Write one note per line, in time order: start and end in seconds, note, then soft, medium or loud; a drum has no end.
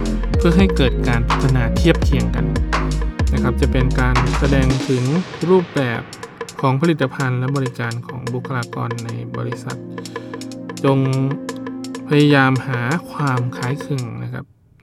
0.00 0.33 F1 medium
0.00 4.84 F3 medium
0.00 4.84 A#3 medium
0.00 4.86 D#4 medium
0.06 open hi-hat medium
0.24 cross-stick medium
0.34 0.70 A#4 medium
0.34 kick loud
0.41 0.86 A#1 medium
0.41 closed hi-hat medium
0.52 cross-stick medium
0.52 open hi-hat soft
0.59 kick loud
0.69 cross-stick medium
0.77 closed hi-hat medium
0.87 1.68 G#1 medium
0.87 1.09 G#4 loud
0.87 cross-stick medium
1.05 open hi-hat soft
1.13 cross-stick medium
1.13 closed hi-hat medium
1.31 cross-stick medium
1.31 clap loud
1.41 open hi-hat medium
1.49 cross-stick medium
1.49 closed hi-hat medium
1.59 1.64 C#5 medium
1.67 2.29 A#1 loud
1.67 1.73 C#5 medium
1.77 kick medium
1.77 cross-stick medium
1.77 open hi-hat medium
1.84 closed hi-hat medium
1.95 cross-stick medium
1.95 closed hi-hat soft
2.02 kick loud
2.12 cross-stick medium
2.20 closed hi-hat medium
2.30 3.08 G#1 medium
2.38 cross-stick medium
2.56 kick medium
2.56 cross-stick medium
2.56 closed hi-hat medium
2.73 cross-stick medium
2.73 clap loud
2.91 open hi-hat medium
3.02 cross-stick medium
3.19 kick loud
3.19 cross-stick medium
3.27 3.72 C#2 loud
3.27 closed hi-hat medium
3.37 cross-stick medium
3.37 open hi-hat soft
3.63 cross-stick medium
3.63 closed hi-hat medium
3.73 4.36 G#1 medium
3.81 cross-stick medium
3.91 open hi-hat soft
3.98 cross-stick medium
3.98 closed hi-hat medium
4.16 clap loud
4.16 high tom medium
4.26 cross-stick medium
4.26 snare medium
4.26 open hi-hat medium
4.30 clap medium
4.30 closed hi-hat medium
4.30 open hi-hat medium
4.34 4.69 A#1 loud
4.34 open hi-hat soft
4.39 open hi-hat soft
4.44 cross-stick medium
4.44 snare medium
4.52 mid tom medium
4.62 cross-stick medium
4.62 open hi-hat medium
4.62 mid tom medium
4.70 snare loud
4.70 closed hi-hat medium
4.80 snare medium
4.80 closed hi-hat soft
4.88 14.09 A#2 medium
4.88 14.09 F3 medium
4.88 14.09 C4 medium
4.88 7.73 C#4 medium
4.88 crash medium
4.88 downlifter medium
4.98 cross-stick soft
5.05 closed hi-hat medium
5.16 cross-stick medium
5.34 cross-stick soft
5.41 closed hi-hat medium
5.59 cross-stick soft
5.77 cross-stick medium
5.77 closed hi-hat medium
5.95 cross-stick medium
6.13 closed hi-hat medium
6.23 cross-stick soft
6.23 closed hi-hat soft
6.41 cross-stick medium
6.49 closed hi-hat medium
6.59 cross-stick soft
6.84 cross-stick soft
6.84 closed hi-hat medium
7.02 cross-stick medium
7.20 cross-stick medium
7.20 closed hi-hat medium
7.48 cross-stick soft
7.56 closed hi-hat medium
7.66 cross-stick medium
7.66 closed hi-hat soft
7.73 10.58 D#4 medium
7.84 cross-stick soft
7.91 closed hi-hat medium
8.09 cross-stick soft
8.27 cross-stick medium
8.27 closed hi-hat medium
8.45 cross-stick soft
8.63 closed hi-hat medium
8.73 cross-stick soft
8.91 cross-stick medium
8.98 closed hi-hat medium
9.09 cross-stick soft
9.09 closed hi-hat soft
9.34 cross-stick soft
9.52 cross-stick medium
9.70 cross-stick soft
9.70 closed hi-hat medium
9.98 cross-stick soft
10.05 closed hi-hat medium
10.16 cross-stick medium
10.34 cross-stick soft
10.41 closed hi-hat medium
10.52 closed hi-hat soft
10.59 13.44 C#4 medium
10.69 cross-stick soft
10.77 closed hi-hat medium
10.87 cross-stick medium
11.05 cross-stick soft
11.13 closed hi-hat medium
11.31 cross-stick soft
11.49 cross-stick medium
11.49 closed hi-hat medium
11.67 cross-stick soft
11.84 closed hi-hat medium
11.95 cross-stick soft
11.95 closed hi-hat soft
12.12 cross-stick medium
12.20 closed hi-hat medium
12.30 cross-stick soft
12.56 cross-stick soft
12.56 closed hi-hat medium
12.74 cross-stick medium
12.91 cross-stick soft
12.91 closed hi-hat medium
13.20 cross-stick soft
13.27 closed hi-hat medium
13.37 cross-stick medium
13.37 closed hi-hat soft
13.45 14.09 F4 medium
13.55 cross-stick soft
13.57 cross-stick soft
13.59 cross-stick soft
13.61 cross-stick soft
13.63 cross-stick soft
13.63 closed hi-hat medium
13.65 cross-stick soft
13.68 cross-stick soft
13.70 cross-stick soft
13.81 cross-stick soft
13.98 closed hi-hat medium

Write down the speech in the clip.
เพื่อให้เกิดการพัฒนาเทียบเคียงกันนะครับ จะเป็นการแสดงถึงรูปแบบของผลิตภัณฑ์และบริการของบุคลากรในบริษัทจงพยายามหาความคล้ายคลึงนะครับ